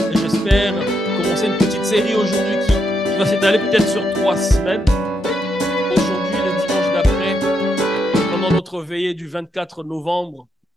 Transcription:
Already playing: lead electric guitar C#5
0.15 grand piano A3 C#4 E4, snare
0.33 snare
0.50 steel-string acoustic guitar G3, grand piano B3 D4 G4, kick, crash
0.69 steel-string acoustic guitar G3
0.81 lead electric guitar B4
0.87 steel-string acoustic guitar B3, grand piano B3 D4 G4, lead electric guitar A4, closed hi-hat
1.05 steel-string acoustic guitar G3
1.23 grand piano B3 D4 G4, steel-string acoustic guitar D4, closed hi-hat
1.42 steel-string acoustic guitar B3
1.60 steel-string acoustic guitar G3, grand piano B3 D4 G4, lead electric guitar B4, snare, closed hi-hat
1.79 steel-string acoustic guitar G3
1.96 grand piano B3 D4 G4, steel-string acoustic guitar B3, lead electric guitar C#5, closed hi-hat
2.14 steel-string acoustic guitar G3
2.32 grand piano B3 D4 G4, steel-string acoustic guitar D4, closed hi-hat
2.51 steel-string acoustic guitar B3
2.69 steel-string acoustic guitar G3, grand piano D4 E4 G4, lead electric guitar D5, kick, closed hi-hat
2.88 steel-string acoustic guitar G3
3.05 steel-string acoustic guitar B3, grand piano D4 E4 G4, closed hi-hat
3.24 steel-string acoustic guitar G3
3.41 grand piano D4 E4 G4, steel-string acoustic guitar D4, closed hi-hat
3.61 steel-string acoustic guitar B3
3.78 steel-string acoustic guitar G3, grand piano D4 E4 G4, snare, closed hi-hat
3.97 steel-string acoustic guitar G3
4.15 steel-string acoustic guitar B3, grand piano D4 E4 G4, closed hi-hat
4.33 steel-string acoustic guitar G3
4.51 grand piano D4 E4 G4, steel-string acoustic guitar D4, kick, closed hi-hat
4.69 steel-string acoustic guitar B3
4.87 steel-string acoustic guitar F#3, grand piano C#4 D4 B4, kick, closed hi-hat
5.05 steel-string acoustic guitar F#3
5.24 steel-string acoustic guitar C#4, grand piano C#4 D4 B4, lead electric guitar B4, closed hi-hat
5.42 steel-string acoustic guitar F#3
5.60 grand piano C#4 D4 B4, steel-string acoustic guitar D4, closed hi-hat
5.78 steel-string acoustic guitar C#4
5.96 steel-string acoustic guitar F#3, grand piano C#4 D4 B4, lead electric guitar C#5, snare, closed hi-hat
6.14 steel-string acoustic guitar F#3
6.32 steel-string acoustic guitar C#4, grand piano C#4 D4 B4, closed hi-hat
6.50 steel-string acoustic guitar F#3
6.68 grand piano C#4 D4 B4, steel-string acoustic guitar D4, lead electric guitar D5, closed hi-hat
6.87 steel-string acoustic guitar C#4
7.05 steel-string acoustic guitar G3, grand piano C#4 G4 A4, lead electric guitar C#5, kick, closed hi-hat
7.24 steel-string acoustic guitar G3
7.41 steel-string acoustic guitar C#4, grand piano C#4 G4 A4, closed hi-hat
7.60 steel-string acoustic guitar G3
7.77 grand piano C#4 G4 A4, steel-string acoustic guitar E4, lead electric guitar B4, closed hi-hat
7.96 steel-string acoustic guitar C#4
8.14 steel-string acoustic guitar G3, grand piano C#4 G4 A4, lead electric guitar A4, snare
8.33 steel-string acoustic guitar G3
8.50 grand piano C#4 G4 A4, steel-string acoustic guitar C#4, high tom

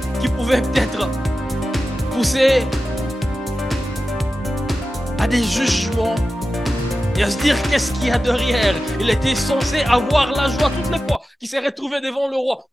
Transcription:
Already playing: analog synth pad G3 C4 D#4 C5
0.02 fingered electric bass C2, closed hi-hat, cabasa
0.14 electric grand piano G3 C4 D#4 D5, closed hi-hat, cabasa
0.27 fingered electric bass C2, kick, closed hi-hat, cabasa
0.39 closed hi-hat
0.51 fingered electric bass C2, electric grand piano G3 C4 D#4 D5, cabasa
0.64 closed hi-hat, cabasa
0.76 fingered electric bass A#1, kick, snare, closed hi-hat, cabasa
0.88 electric grand piano G3 C4 D#4 D#5, closed hi-hat
1.01 fingered electric bass A#1, closed hi-hat, cabasa
1.13 closed hi-hat, cabasa
1.25 fingered electric bass G1, electric grand piano G3 C4 D#4 C5, kick, closed hi-hat, cabasa
1.38 closed hi-hat
1.50 fingered electric bass G1, closed hi-hat, cabasa
1.62 electric grand piano G3 C4 D#4 D5, closed hi-hat, cabasa
1.74 fingered electric bass G1, kick, snare, closed hi-hat, cabasa
1.87 closed hi-hat, cabasa
1.99 fingered electric bass G1, kick, closed hi-hat, cabasa
2.11 electric grand piano G3 C4 D#4 D5, closed hi-hat, cabasa
2.24 fingered electric bass C2, kick, closed hi-hat, cabasa
2.36 closed hi-hat
2.48 fingered electric bass C2, electric grand piano G3 C4 D#4 D5, cabasa
2.61 closed hi-hat, cabasa
2.73 fingered electric bass A#1, kick, snare, closed hi-hat, cabasa
2.85 electric grand piano G3 C4 D#4 D#5, closed hi-hat
2.97 fingered electric bass A#1, closed hi-hat, cabasa
3.10 closed hi-hat, cabasa
3.22 fingered electric bass G1, electric grand piano G3 C4 D4 C5, analog synth pad G3 D4, kick, closed hi-hat, cabasa
3.34 closed hi-hat
3.46 fingered electric bass G1, closed hi-hat, cabasa
3.59 electric grand piano G3 C4 D4 D5, closed hi-hat, cabasa
3.71 fingered electric bass G1, kick, snare, closed hi-hat, cabasa
3.84 closed hi-hat, cabasa
3.96 fingered electric bass G1, closed hi-hat, cabasa
4.08 electric grand piano G3 C4 D4 D5, closed hi-hat, cabasa
4.20 fingered electric bass G1, kick, closed hi-hat, cabasa
4.33 closed hi-hat
4.45 fingered electric bass G1, electric grand piano G3 C4 D4 D5, cabasa
4.57 closed hi-hat, cabasa
4.69 fingered electric bass F1, kick, snare, closed hi-hat, cabasa
4.82 electric grand piano G3 C4 D4 F5, closed hi-hat
4.94 fingered electric bass F1, closed hi-hat, cabasa
5.06 closed hi-hat, cabasa
5.18 fingered electric bass A#1, electric grand piano F3 A#3 D4 A#4, analog synth pad F3 A#3 A#4, kick, closed hi-hat, cabasa
5.31 closed hi-hat
5.43 fingered electric bass F1, closed hi-hat, cabasa
5.55 electric grand piano F3 A#3 D4 C5, closed hi-hat, cabasa
5.68 fingered electric bass F2, kick, snare, closed hi-hat, cabasa
5.80 closed hi-hat, cabasa
5.92 fingered electric bass F2, kick, closed hi-hat, cabasa
6.05 electric grand piano F3 A#3 D4 C5, closed hi-hat, cabasa
6.17 fingered electric bass A#1, kick, closed hi-hat, cabasa
6.30 closed hi-hat, cabasa
6.42 fingered electric bass A#1, closed hi-hat, high tom, cabasa
6.54 electric grand piano F3 A#3 D4 D5, closed hi-hat, cabasa
6.66 fingered electric bass A#1, kick, snare, closed hi-hat, mid tom, cabasa
6.78 electric grand piano F3 A#3 D4 A#4, closed hi-hat, mid tom, cabasa
6.91 fingered electric bass A#1, electric grand piano F3 A#3 D4 C5, closed hi-hat, cabasa
7.03 closed hi-hat, mid tom, cabasa
7.15 fingered electric bass C2, electric grand piano G3 C4 D#4 C5, analog synth pad G3 C4 D#4 C5, kick, closed hi-hat, crash, cabasa
7.28 closed hi-hat
7.40 fingered electric bass C2, clap, closed hi-hat, cabasa
7.52 electric grand piano G3 C4 D#4 D5, closed hi-hat, cabasa
7.65 fingered electric bass C2, kick, snare, clap, closed hi-hat, cabasa
7.77 closed hi-hat, cabasa
7.89 fingered electric bass C2, closed hi-hat, cabasa
8.01 electric grand piano G3 C4 D#4 D5, closed hi-hat, cabasa
8.14 fingered electric bass C2, kick, closed hi-hat, cabasa
8.26 closed hi-hat
8.38 fingered electric bass C2, electric grand piano G3 C4 D#4 D5, cabasa
8.51 closed hi-hat, cabasa
8.63 fingered electric bass A#1, kick, snare, clap, closed hi-hat, cabasa
8.75 electric grand piano G3 C4 D#4 D#5, closed hi-hat
8.88 fingered electric bass A#1, closed hi-hat, cabasa
9.00 closed hi-hat, cabasa
9.12 fingered electric bass G1, electric grand piano G3 C4 D#4 C5, kick, closed hi-hat, cabasa
9.25 closed hi-hat
9.37 fingered electric bass G1, clap, closed hi-hat, cabasa
9.49 electric grand piano G3 C4 D#4 D5, closed hi-hat, cabasa
9.61 fingered electric bass G1, kick, snare, clap, closed hi-hat, cabasa
9.74 closed hi-hat, cabasa
9.86 fingered electric bass G1, kick, closed hi-hat, cabasa
9.98 electric grand piano G3 C4 D#4 D5, closed hi-hat, cabasa
10.10 fingered electric bass C2, kick, closed hi-hat, cabasa
10.23 closed hi-hat
10.35 fingered electric bass C2, electric grand piano G3 C4 D#4 D5, cabasa
10.47 closed hi-hat, cabasa
10.60 fingered electric bass A#1, kick, snare, clap, closed hi-hat, cabasa
10.72 electric grand piano G3 C4 D#4 D#5, closed hi-hat
10.84 fingered electric bass A#1, closed hi-hat, cabasa
10.97 closed hi-hat, cabasa
11.09 fingered electric bass G1, electric grand piano G3 C4 D4 C5, analog synth pad D4, kick, closed hi-hat, cabasa

